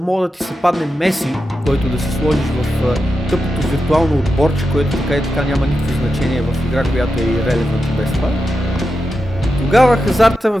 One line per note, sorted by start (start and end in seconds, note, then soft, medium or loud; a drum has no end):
0.41 snare medium
0.73 snare medium
1.05 snare medium
1.21 snare medium
1.34 mid tom loud
1.50 mid tom loud
1.65 2.28 B0 medium
1.65 2.30 B1 medium
1.65 2.31 F#2 loud
1.65 2.31 B2 loud
1.65 kick loud
1.65 ride loud
1.99 ride medium
2.31 2.92 D1 loud
2.31 2.95 D2 loud
2.31 2.95 A2 loud
2.31 2.96 D3 loud
2.31 snare loud
2.31 ride loud
2.64 ride medium
2.96 3.57 B0 loud
2.96 3.60 B1 medium
2.96 3.60 F#2 loud
2.96 3.61 B2 medium
2.96 kick loud
2.96 ride loud
3.29 ride medium
3.60 3.91 F1 medium
3.60 3.92 F2 medium
3.60 3.93 C3 loud
3.60 3.93 F3 loud
3.60 snare loud
3.60 ride loud
3.93 4.24 B0 medium
3.93 4.20 B1 medium
3.93 4.19 F#2 medium
3.93 snare soft
3.93 ride medium
4.26 4.87 F#1 medium
4.26 4.90 F#2 medium
4.26 4.90 C#3 loud
4.26 4.90 F#3 loud
4.26 kick loud
4.26 ride loud
4.58 ride medium
4.91 5.51 B0 medium
4.91 5.55 B1 loud
4.91 5.55 F#2 loud
4.91 5.55 B2 loud
4.91 snare loud
4.91 ride loud
5.24 ride medium
5.55 6.16 D1 loud
5.55 6.19 D2 medium
5.55 6.20 A2 loud
5.55 6.20 D3 medium
5.55 kick loud
5.55 ride medium
5.88 ride medium
6.19 6.80 E1 medium
6.19 6.84 E2 medium
6.19 6.84 B2 medium
6.19 6.84 E3 loud
6.19 ride medium
6.24 snare loud
6.54 ride medium
6.84 7.45 B0 medium
6.84 7.48 B1 medium
6.84 7.49 F#2 medium
6.84 7.49 B2 medium
6.84 kick loud
6.84 ride medium
7.18 ride medium
7.48 8.10 D1 medium
7.48 8.12 D2 loud
7.48 8.13 A2 loud
7.48 8.13 D3 loud
7.48 ride loud
7.53 snare loud
7.83 ride medium
8.13 8.75 B0 loud
8.13 8.77 B1 loud
8.13 8.78 F#2 medium
8.13 8.78 B2 loud
8.13 kick medium
8.13 ride medium
8.47 ride medium
8.78 9.09 F1 loud
8.78 9.09 F2 medium
8.78 9.10 C3 loud
8.78 9.10 F3 loud
8.78 ride medium
8.82 snare loud
9.11 9.41 B0 medium
9.11 9.37 B1 medium
9.11 9.37 F#2 medium
9.11 ride medium
9.42 10.04 F#1 medium
9.42 10.06 F#2 loud
9.42 10.06 C#3 loud
9.42 10.07 F#3 loud
9.42 kick medium
9.42 ride loud
9.76 ride medium
10.07 10.36 B0 loud
10.07 10.36 B1 medium
10.07 10.36 F#2 loud
10.07 10.36 B2 loud
10.07 snare loud
10.07 ride loud